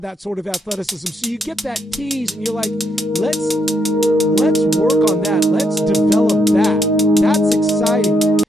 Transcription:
0.54 G#3 D#4 A#4, closed hi-hat
0.71 closed hi-hat
0.89 closed hi-hat
1.06 closed hi-hat
1.24 closed hi-hat
1.41 closed hi-hat
1.59 closed hi-hat
1.76 closed hi-hat
1.93 closed hi-hat
2.11 closed hi-hat
2.28 closed hi-hat
2.46 closed hi-hat
2.63 closed hi-hat
2.81 closed hi-hat
2.98 closed hi-hat
3.16 closed hi-hat
3.33 closed hi-hat
3.50 closed hi-hat
3.68 closed hi-hat
3.85 closed hi-hat
4.03 closed hi-hat
4.20 closed hi-hat
4.38 closed hi-hat
4.55 closed hi-hat
4.73 closed hi-hat
4.90 closed hi-hat
5.07 closed hi-hat
5.25 closed hi-hat
5.42 closed hi-hat
5.60 closed hi-hat
5.77 closed hi-hat
5.95 closed hi-hat
6.12 D#5, closed hi-hat
6.29 closed hi-hat
6.47 closed hi-hat
6.64 closed hi-hat
6.82 closed hi-hat
6.99 closed hi-hat
7.17 closed hi-hat
7.34 closed hi-hat
7.52 closed hi-hat
7.69 closed hi-hat
7.86 closed hi-hat
8.04 closed hi-hat
8.21 closed hi-hat
8.39 closed hi-hat

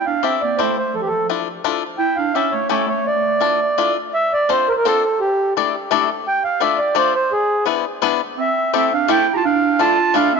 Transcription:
0.06 D4 F5
0.23 C4 E4 G4 A4 E5
0.42 A#3 D5
0.58 A3 C4 E4 G4 A4 C5
0.77 A3 C5
0.95 F3 A4
1.01 E3 G4
1.07 F3 A4
1.29 D4 E4 F4 A4
1.64 D4 E4 F4 A4
1.98 E4 G5
2.16 D4 F5
2.34 C#4 E4 G4 A4 E5
2.51 A3 C#5
2.69 A3 C#4 E4 G4 A4 C#5
2.87 A3 C#5
3.06 A3 D5
3.40 D4 E4 F4 A4
3.78 D4 E4 F4 A4
4.14 E5
4.33 D5
4.49 C4 D4 F4 A4 C5
4.68 A#4 C5
4.77 A#4
4.85 C4 D4 F4 A4 C5
5.04 A4
5.21 G4
5.57 A3 D4 E4 A4 D5
5.91 A3 D4 E4 A4 D5
6.27 G5
6.44 F5
6.60 A3 D4 F4 A4 D5 E5
6.78 D5
6.95 A3 D4 F4 A4 C5 D5
7.15 C5
7.32 G#4
7.66 B3 D4 E4 G#4 B4
8.02 B3 D4 E4 G#4 B4
8.38 C4 E5
8.74 A3 C4 E4 G4 A4 E5
8.93 D4 F5
9.08 A3 C4 E4 G4 A4 G5
9.33 F4 G4 A5 A#5
9.45 D4 F5
9.79 A3 D4 E4 F4 A4 A5
10.14 A3 D4 E4 F4 A4 F5
10.33 C4 E5

